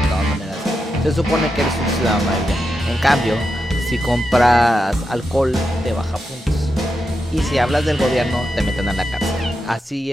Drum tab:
CC |----------------|x---------------|----------------|----------------|
HH |o---o-----------|--o-o-o-o-o-o-o-|o-o-o-o-o-o-o-o-|o-o-o-o-o-o-o-o-|
SD |---oo---o-o-oooo|----o-------o---|----o-------o---|----o-------o---|
BD |o---------------|o-------o-------|o---------o-----|o-------o-------|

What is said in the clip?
de todas maneras, se supone que eres un ciudadano de bien. En cambio, si compras alcohol, te baja puntos. Y si hablas del gobierno, te meten a la cárcel. Así